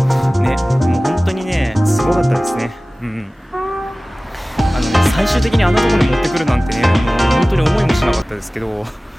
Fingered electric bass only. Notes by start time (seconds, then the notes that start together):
0.00 C3
0.22 C3
0.34 G2
0.46 A#1
0.70 C3
0.81 F2
1.17 F2
1.52 C2
1.76 G#2
1.99 G#1
2.23 C3
4.59 F2
4.95 F2
5.30 C2
5.54 G#2
5.77 G#1
6.01 C3
6.48 F2
6.84 F2
7.19 C2
7.55 C3
7.79 C3
7.90 G2
8.02 A#1